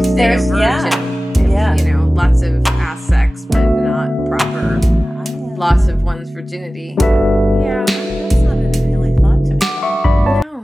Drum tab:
HH |x-xxx-x-|x-xxx---|x-xxx-x-|
CP |--x---x-|--x-----|--------|
SD |--------|--------|--o---o-|
BD |---o-o-o|o--o-o--|o--o-o-o|